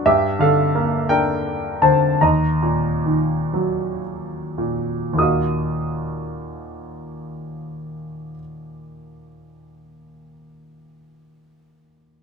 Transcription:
grand piano
0.06 G2 G4 E5
0.39 D3 A4 F5
0.75 A#3
1.09 D4 A#4 G5
1.82 D3 C5 A5
2.21 D#2 D#5 A#5
2.62 A#2
3.06 D#3
3.53 F#3
4.58 A#2
5.13 D#2 A#2
5.18 A#3 F#4 D#5 D#6
5.23 F5

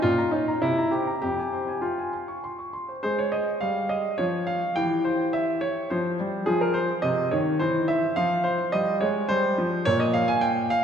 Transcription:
grand piano
0.02 A#2 F4
0.18 A#5
0.31 D#4 C#5
0.48 A#5
0.62 C3 E4
0.78 A#5
0.91 G4 C5
1.07 A#5
1.22 F2 G4
1.38 G#5
1.53 C5
1.68 G#5
1.81 F4 G5
1.98 G#5
2.13 C6
2.28 C#6
2.44 C6
2.59 C#6
2.73 C6
2.88 C5
3.03 G#3 G#4 C5
3.19 C#5
3.32 D#5
3.61 G3 F5
3.89 D#5
4.18 F3 C#5
4.47 F5
4.76 E3 G4 G5
5.05 C5
5.33 E5
5.61 C#5
5.90 F3 C5
6.20 G3
6.46 F3 F4 G#4
6.61 A#4
6.74 C5
7.02 C3 D#5
7.31 D#3 C#5
7.59 E3 C5
7.88 E5
8.16 F3 F4 F5
8.44 C5
8.72 G3 D#5
9.01 G#3 C#5
9.29 G3 C5
9.58 F3
9.85 A#2 A#4 C#5
10.00 D#5
10.14 F5
10.28 G#5
10.41 G5
10.70 F5

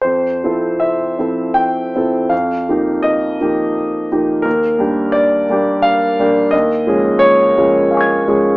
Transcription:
grand piano
0.02 F2 C5
0.44 F3 C4 E4 A4
0.80 E5
1.19 F3 C4 E4 A4
1.54 G5
1.96 F3 C4 E4 A4
2.30 F2 F5
2.69 F3 A#3 D#4 G4
3.02 D#5
3.41 F3 A#3 D#4 G4
4.12 F3 A#3 D#4 G4
4.42 D#2 A#4
4.79 G3 A#3 D4 G4
5.12 D5
5.50 G3 A#3 D4 G4
5.82 F5
6.19 G3 A#3 D4 G4
6.51 D#2 D#5
6.87 F3 G#3 C#4 G#4
7.19 C#5
7.57 F3 G#3 C#4 G#4
7.91 F5 G#5
7.97 C#6 G#6
8.28 F3 G#3 C#4 G#4

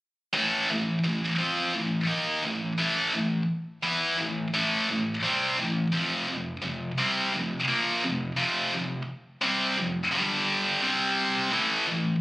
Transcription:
distorted electric guitar
0.34 A2 E3 A3
0.70 A2 E3
1.04 A2 E3
1.39 F3 C4 F4
1.74 A2 E3
2.07 D#3 A#3 D#4
2.44 A2 E3
2.78 A2 E3 A3
3.14 A2 E3
3.83 E3 B3 E4
4.19 A2 E3
4.54 A2 E3 A3
4.89 A2 E3
5.23 C3 G3 C4
5.58 A2 E3
5.92 F2 C3 F3
6.28 F2 C3
6.62 F2 C3
6.98 C3 G3 C4
7.33 F2 C3
7.68 A#2 F3 A#3
8.04 F2 C3
8.37 F2 C3 F3
8.74 F2 C3
9.41 C3 G3 C4
9.77 F2 C3
10.11 G2 D3 G3
10.82 C3 G3 C4
11.51 A2 E3 A3
11.87 A2 E3

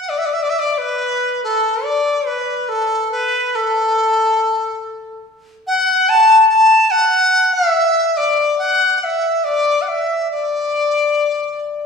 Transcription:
dizi
Already playing: F#5
0.09 D5
0.18 E5
0.26 D5
0.33 E5
0.43 D5
0.50 E5
0.59 D5
0.72 D5
0.78 B4
1.44 A4
1.84 D5
2.27 B4
2.69 A4
3.12 B4
3.55 A4
5.67 F#5
6.09 A5
6.49 A5
6.91 F#5
7.53 E5
8.17 D5
8.58 F#5
8.98 F#5
9.04 E5
9.44 D5
9.82 F#5
9.88 E5
10.31 D5

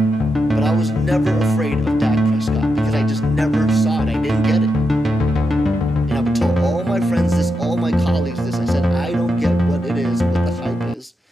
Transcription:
synth arpeggio sound
0.20 D2
0.35 D3
0.50 A2
0.65 A2
0.96 D2
1.11 D3
1.26 A2
1.41 A2
1.72 D2
1.87 D3
2.02 A2
2.17 A2
2.48 D2
2.63 D3
2.78 A2
2.93 A2
3.23 D2
3.38 D3
3.53 A2
3.69 A2
3.99 D2
4.14 D3
4.29 A2
4.44 A2
4.75 D2
4.90 D3
5.05 A2
5.20 D2
5.35 D2
5.51 D3
5.66 G2
5.81 D2
5.96 D2
6.11 A#2
6.26 A#2
6.41 F2
6.56 F2
6.87 A#2
7.02 A#2
7.17 F2
7.32 F2
7.62 A#2
7.77 A#2
7.93 F2
8.08 F2
8.38 A#2
8.53 A#2
8.68 F2
8.84 F2
9.14 A#2
9.29 A#2
9.44 F2
9.59 F2
9.90 A#2
10.05 A#2
10.20 F2
10.35 F2
10.65 A#2
10.81 A#2

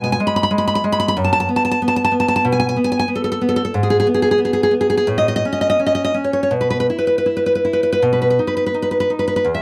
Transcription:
nylon-string guitar
Already playing: B2 G#3
0.04 G#5
0.12 G#5
0.20 G#3
0.27 B5
0.36 B5
0.43 B5
0.51 G#3
0.58 B5
0.67 B5
0.75 B5
0.84 G#3
0.92 B5
1.00 B5
1.08 B5
1.17 F#2
1.24 A5
1.33 A5
1.40 A5
1.49 B3
1.56 A5
1.65 A5
1.71 A5
1.82 B3
1.88 A5
1.96 A5
2.04 A5
2.12 B3
2.20 A5
2.28 A5
2.36 A5
2.45 B2
2.52 G#5
2.60 G#5
2.69 G#5
2.76 B3
2.84 G#5
2.92 G#5
2.99 G#5
3.08 B3
3.16 A4
3.24 A4
3.32 A4
3.41 B3
3.49 A4
3.56 A4
3.65 A4
3.74 G#2
3.83 G#4
3.90 G#4
4.00 G#4
4.07 B3
4.14 G#4
4.22 G#4
4.31 G#4
4.38 B3
4.45 G#4
4.53 G#4
4.63 G#4
4.71 B3
4.81 G#4
4.90 G#4
4.97 G#4
5.07 A2
5.18 D#5
5.28 D#5
5.36 D#5
5.45 C#4
5.53 D#5
5.61 D#5
5.70 D#5
5.79 C#4
5.86 D#5
5.95 D#5
6.04 D#5
6.14 C#4
6.24 C#5
6.33 C#5
6.43 C#5
6.51 B2
6.61 B4
6.70 B4
6.80 B4
6.90 E4
6.99 B4
7.07 B4
7.18 B4
7.26 E4
7.37 B4
7.46 B4
7.55 B4
7.65 E4
7.73 B4
7.83 B4
7.92 B4
8.02 B2
8.13 B4
8.22 B4
8.30 B4
8.39 D#4
8.47 B4
8.57 B4
8.66 B4
8.74 D#4
8.82 B4
8.91 B4
9.00 B4
9.10 D#4
9.19 B4
9.28 B4
9.36 B4
9.45 E2
9.54 E5

